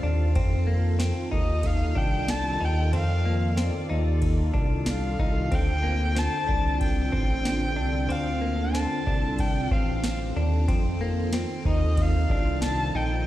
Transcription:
Already playing: string machine D3 C4 F4 A4
0.03 analog synth bass D#2, clean electric guitar D4
0.35 analog synth bass F2, string machine D#3, clean electric guitar C4, kick, ride
0.67 clean electric guitar A#3
0.99 clean electric guitar C4, snare, ride, tambourine
1.31 analog synth bass D#2, clean electric guitar D#4, erhu D#5, kick
1.63 erhu F5, kick, ride
1.95 analog synth bass C2, clean electric guitar D4, erhu G5, kick
2.28 erhu A5, snare, ride, tambourine
2.61 analog synth bass D#2, clean electric guitar D#4, erhu G5
2.93 analog synth bass F2, clean electric guitar C4, string machine D5, erhu F5, ride
3.25 clean electric guitar A#3
3.57 clean electric guitar C4, snare, ride, tambourine
3.90 analog synth bass D#2, clean electric guitar D#4
4.22 kick, ride
4.54 analog synth bass C2, clean electric guitar D4, kick
4.86 erhu F5, snare, ride, tambourine
5.19 analog synth bass C2, clean electric guitar D#4, kick
5.51 analog synth bass D2, string machine D3 C4, clean electric guitar C4, erhu G5, kick, ride
5.83 clean electric guitar A#3
6.15 clean electric guitar C4, erhu A5, snare, ride, tambourine
6.47 analog synth bass C2, clean electric guitar D4, kick
6.81 erhu G5, kick, ride
7.12 analog synth bass A1, clean electric guitar C4, kick
7.45 snare, ride, tambourine
7.76 analog synth bass C2, clean electric guitar D4
8.09 analog synth bass D2, clean electric guitar C4, erhu F5, ride
8.41 clean electric guitar A#3
8.74 clean electric guitar C4, erhu A5, snare, ride, tambourine
9.07 analog synth bass C2, clean electric guitar D4, kick
9.39 erhu G5, kick, ride
9.71 analog synth bass A1, clean electric guitar C4, erhu F5, kick
10.04 snare, ride, tambourine
10.36 analog synth bass D#2, clean electric guitar D4
10.68 analog synth bass F2, string machine D#3 F4 A4, clean electric guitar C4, kick, ride
11.01 clean electric guitar A#3
11.32 clean electric guitar C4, snare, ride, tambourine
11.65 analog synth bass D#2, clean electric guitar D#4, erhu D#5, kick
11.97 kick, ride
12.01 erhu F5
12.29 analog synth bass C2, clean electric guitar D4, kick
12.62 erhu A5, snare, ride, tambourine
12.95 analog synth bass A#1, clean electric guitar D#4, erhu G5

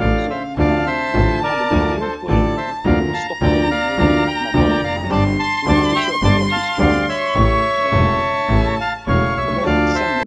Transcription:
0.00 upright piano A1 A2 F3 A3 D4 A4, double bass A1, bandoneon D5 F5, violin F5
0.30 bandoneon C5 E5
0.57 double bass D2, upright piano D2 D3 F3 A3 F4, bandoneon D5 F5, violin A5
0.87 bandoneon C5 E5
1.13 upright piano A1 A2 D3 F3 A3 F4, double bass A1
1.44 bandoneon A#4 D5
1.70 upright piano D2 D3 F3 A3 F4, double bass D2
2.01 bandoneon A4 C5
2.28 double bass A1, upright piano A1 A2 D3 F3 A3 F4, bandoneon A4 D5, violin A5
2.57 bandoneon C5 E5
2.84 double bass D2, upright piano D2 D3 F3 A#3 F4, bandoneon D5 F5, violin A#5
3.14 bandoneon F5 A5
3.41 double bass D2, upright piano D2 D3 F3 A#3 F4, bandoneon D5 G5
3.71 bandoneon D5 F5
3.97 double bass D2, upright piano D2 D3 F3 A#3 F4, bandoneon D5 F5
4.27 bandoneon G5 A#5
4.54 upright piano D2 D3 F3 A#3 F4, double bass D2, bandoneon D5 G5
4.82 double bass F1, bandoneon D5 F5
4.89 upright piano E2
4.96 upright piano F2
5.04 upright piano F#2
5.10 upright piano G1 G2 D3 G3 C4 G4, double bass G1, bandoneon D5 A5, violin C6
5.40 bandoneon A5 C6
5.66 double bass D2, upright piano D2 D3 G3 C4 G4, bandoneon D5 A5
5.96 bandoneon E5 G5
6.22 double bass G1, upright piano G1 G2 D3 G3 C4 G4, bandoneon D5 A5
6.52 bandoneon F5 A5
6.78 double bass D2, upright piano D2 D3 G3 C4 G4, bandoneon D5 F5
7.09 bandoneon C#5 E5
7.35 double bass A1, upright piano A1 A2 C#3 E3 A3 E4, violin C#6
7.92 upright piano E1 E2 C#3 E3 A3 E4, double bass E1, violin A5
8.48 upright piano A1 A2 C#3 E3 A3 E4, double bass A1
8.81 bandoneon F5 A5
9.07 upright piano E1 E2 C#3 E3 A3 E4, double bass E1, bandoneon C#5 F5, violin C#6
9.36 double bass C2, bandoneon C#5 E5
9.43 upright piano B1
9.50 upright piano C2
9.57 upright piano C#2
9.64 upright piano D2 D3 F3 A3 F4, double bass D2, bandoneon D5 F5, violin A5
9.95 bandoneon C5 E5

